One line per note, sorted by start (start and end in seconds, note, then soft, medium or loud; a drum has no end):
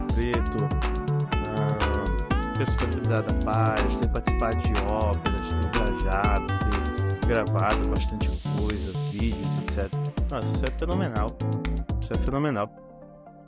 0.00 2.27 D3 medium
0.00 0.32 G3 medium
0.00 0.32 B3 medium
0.00 0.32 G4 medium
0.09 0.25 C#2 loud
0.09 0.32 A5 medium
0.09 kick medium
0.09 open hi-hat medium
0.22 closed hi-hat medium
0.34 0.50 D2 loud
0.34 2.29 F#3 medium
0.34 0.57 A3 medium
0.34 4.24 A3 medium
0.34 0.57 D4 medium
0.34 1.04 F#4 loud
0.34 0.57 F#4 medium
0.34 2.29 F#4 medium
0.34 kick loud
0.34 closed hi-hat medium
0.46 closed hi-hat medium
0.58 0.67 D3 loud
0.58 closed hi-hat medium
0.71 0.79 D3 loud
0.71 kick medium
0.71 closed hi-hat medium
0.83 0.99 A1 medium
0.83 1.06 A3 medium
0.83 1.06 D4 medium
0.83 1.06 F#4 medium
0.83 clap loud
0.83 clap medium
0.83 closed hi-hat loud
0.95 closed hi-hat medium
1.08 1.24 D3 loud
1.08 closed hi-hat medium
1.20 closed hi-hat soft
1.32 1.49 A1 loud
1.32 1.55 A3 medium
1.32 1.55 D4 medium
1.32 1.55 F#4 medium
1.32 1.81 A4 medium
1.32 kick medium
1.32 closed hi-hat medium
1.45 closed hi-hat medium
1.57 1.73 D3 loud
1.57 closed hi-hat medium
1.69 closed hi-hat medium
1.81 1.97 D2 medium
1.81 2.04 A3 medium
1.81 2.04 D4 medium
1.81 2.04 F#4 medium
1.81 2.27 B4 loud
1.81 clap medium
1.81 clap loud
1.81 closed hi-hat medium
1.94 closed hi-hat medium
2.06 2.22 G#1 medium
2.06 closed hi-hat medium
2.19 closed hi-hat medium
2.30 2.47 A1 loud
2.30 4.26 C#3 medium
2.30 2.53 A3 medium
2.30 2.53 B3 medium
2.30 7.19 B3 medium
2.30 2.54 C#4 medium
2.30 2.54 E4 medium
2.30 4.26 E4 medium
2.30 2.97 A4 medium
2.30 2.54 B4 medium
2.30 kick loud
2.30 closed hi-hat loud
2.43 closed hi-hat medium
2.55 2.63 A2 loud
2.55 closed hi-hat medium
2.68 2.76 A2 medium
2.68 kick medium
2.68 closed hi-hat medium
2.80 2.96 E2 loud
2.80 3.03 A3 medium
2.80 3.03 B3 medium
2.80 3.03 C#4 medium
2.80 3.03 E4 medium
2.80 3.03 F#4 medium
2.80 clap loud
2.80 clap medium
2.80 closed hi-hat loud
2.92 closed hi-hat medium
2.97 3.25 G4 medium
3.04 3.20 A2 loud
3.04 closed hi-hat medium
3.17 closed hi-hat soft
3.29 3.45 E2 loud
3.29 3.52 A3 loud
3.29 3.52 B3 loud
3.29 3.52 C#4 medium
3.29 3.52 E4 loud
3.29 3.52 B4 loud
3.29 kick medium
3.29 closed hi-hat medium
3.41 closed hi-hat medium
3.53 3.69 A2 loud
3.53 closed hi-hat medium
3.66 closed hi-hat medium
3.78 3.94 A1 medium
3.78 4.01 A3 loud
3.78 4.01 B3 medium
3.78 4.01 C#4 medium
3.78 4.01 E4 medium
3.78 4.01 G4 loud
3.78 4.01 A5 medium
3.78 clap medium
3.78 clap loud
3.78 closed hi-hat medium
3.90 closed hi-hat medium
4.03 4.19 D#1 medium
4.03 4.26 F#5 medium
4.03 kick medium
4.03 closed hi-hat medium
4.15 closed hi-hat medium
4.27 4.43 E1 loud
4.27 6.22 E3 medium
4.27 6.22 F#3 medium
4.27 4.50 B3 medium
4.27 4.50 E4 medium
4.27 6.22 F#4 medium
4.27 5.22 F#4 medium
4.27 4.50 F#4 loud
4.27 kick loud
4.27 closed hi-hat loud
4.40 closed hi-hat medium
4.52 4.60 E2 loud
4.52 closed hi-hat medium
4.64 4.72 E2 loud
4.64 kick medium
4.64 closed hi-hat medium
4.76 4.93 B1 loud
4.76 4.99 B3 medium
4.76 4.99 E4 medium
4.76 5.00 F#4 medium
4.76 clap loud
4.76 clap medium
4.76 closed hi-hat loud
4.89 closed hi-hat medium
5.01 5.17 E2 loud
5.01 closed hi-hat medium
5.13 closed hi-hat soft
5.26 5.42 B1 medium
5.26 5.49 B3 medium
5.26 5.49 E4 medium
5.26 5.72 A4 loud
5.26 5.49 A4 loud
5.26 kick medium
5.26 closed hi-hat medium
5.38 closed hi-hat medium
5.50 5.66 E2 loud
5.50 closed hi-hat medium
5.62 closed hi-hat medium
5.75 5.91 E1 loud
5.75 5.98 B3 medium
5.75 5.98 E4 medium
5.75 5.98 F#4 medium
5.75 6.21 B4 loud
5.75 clap loud
5.75 closed hi-hat medium
5.87 closed hi-hat medium
5.99 6.16 F#1 loud
5.99 closed hi-hat medium
6.12 closed hi-hat soft
6.24 6.40 G1 loud
6.24 7.21 D3 medium
6.24 7.21 G3 medium
6.24 6.47 B3 medium
6.24 6.47 D4 medium
6.24 7.21 G4 medium
6.24 6.47 G4 medium
6.24 6.48 A4 loud
6.24 kick loud
6.24 closed hi-hat loud
6.36 closed hi-hat medium
6.49 6.57 G2 loud
6.49 7.43 G4 medium
6.49 closed hi-hat medium
6.61 6.69 G2 loud
6.61 kick medium
6.61 closed hi-hat medium
6.73 6.89 D2 medium
6.73 6.96 B3 medium
6.73 6.96 D4 medium
6.73 6.96 F#4 medium
6.73 clap loud
6.73 clap medium
6.73 closed hi-hat loud
6.86 closed hi-hat medium
6.98 7.14 G2 loud
6.98 closed hi-hat medium
7.10 closed hi-hat soft
7.22 7.39 A1 loud
7.22 8.20 C#3 medium
7.22 8.20 E3 medium
7.22 8.20 A3 medium
7.22 7.45 C#4 loud
7.22 8.20 E4 medium
7.22 7.45 E4 medium
7.22 7.46 A4 loud
7.22 kick loud
7.22 closed hi-hat medium
7.35 closed hi-hat medium
7.47 7.63 A2 loud
7.47 7.70 E5 medium
7.47 closed hi-hat medium
7.59 closed hi-hat medium
7.71 7.97 A1 medium
7.71 7.94 C#4 loud
7.71 7.95 E4 medium
7.71 7.95 A4 loud
7.71 7.95 A5 medium
7.71 clap medium
7.71 clap loud
7.71 closed hi-hat medium
7.84 closed hi-hat medium
7.96 8.12 C#2 medium
7.96 8.19 A5 medium
7.96 kick medium
7.96 open hi-hat medium
8.09 closed hi-hat medium
8.21 8.37 D2 loud
8.21 8.32 F#3 medium
8.21 8.32 A3 medium
8.21 8.32 D4 medium
8.21 8.32 A4 loud
8.21 kick loud
8.21 closed hi-hat medium
8.21 downlifter medium
8.33 closed hi-hat soft
8.45 8.61 D3 loud
8.45 8.85 F#3 medium
8.45 8.85 A3 medium
8.45 8.85 D4 medium
8.45 8.85 A4 loud
8.45 closed hi-hat medium
8.58 kick medium
8.58 closed hi-hat medium
8.70 8.86 D2 loud
8.70 finger snap loud
8.70 closed hi-hat medium
8.82 closed hi-hat medium
8.95 9.11 D3 medium
8.95 closed hi-hat medium
9.07 closed hi-hat soft
9.19 9.35 D2 loud
9.19 kick medium
9.19 closed hi-hat medium
9.31 9.77 F#3 medium
9.31 9.77 A3 medium
9.31 9.77 D4 medium
9.31 9.77 A4 loud
9.31 closed hi-hat medium
9.44 9.60 D3 loud
9.44 closed hi-hat medium
9.56 closed hi-hat medium
9.68 9.84 D2 loud
9.68 finger snap loud
9.68 closed hi-hat medium
9.80 closed hi-hat medium
9.93 10.09 D3 loud
9.93 closed hi-hat medium
10.05 closed hi-hat soft
10.17 10.33 A1 loud
10.17 kick loud
10.17 closed hi-hat medium
10.29 closed hi-hat soft
10.42 10.58 A2 loud
10.42 10.65 E3 medium
10.42 10.65 B3 medium
10.42 10.65 C#4 medium
10.42 10.65 A4 medium
10.42 closed hi-hat medium
10.54 kick medium
10.54 closed hi-hat medium
10.66 10.92 A1 loud
10.66 finger snap loud
10.66 closed hi-hat medium
10.79 closed hi-hat medium
10.91 11.07 A2 medium
10.91 11.03 E3 medium
10.91 11.03 B3 medium
10.91 11.03 C#4 medium
10.91 11.03 A4 loud
10.91 closed hi-hat medium
11.04 closed hi-hat soft
11.16 11.32 A1 loud
11.16 11.27 E3 loud
11.16 11.27 B3 medium
11.16 11.27 C#4 medium
11.16 11.27 A4 loud
11.16 kick medium
11.16 closed hi-hat medium
11.28 closed hi-hat medium
11.40 11.56 A2 loud
11.40 11.75 E3 medium
11.40 11.75 B3 medium
11.40 11.75 C#4 medium
11.40 11.75 A4 loud
11.40 closed hi-hat medium
11.52 closed hi-hat medium
11.65 11.81 A1 loud
11.65 finger snap loud
11.65 closed hi-hat medium
11.77 closed hi-hat medium
11.89 12.05 A2 loud
11.89 kick medium
11.89 closed hi-hat medium
12.02 closed hi-hat soft
12.14 12.30 E1 loud
12.14 12.26 F#3 medium
12.14 12.26 B3 medium
12.14 12.26 E4 medium
12.14 12.26 B4 loud
12.14 kick loud
12.14 closed hi-hat medium
12.26 closed hi-hat soft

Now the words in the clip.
Preto, a Orquestra Sinfônica da, da Paz, ter participado de óperas, ter viajado, ter gravado bastante coisa, vídeos, etc. Nossa, isso é fenomenal. Isso é fenomenal.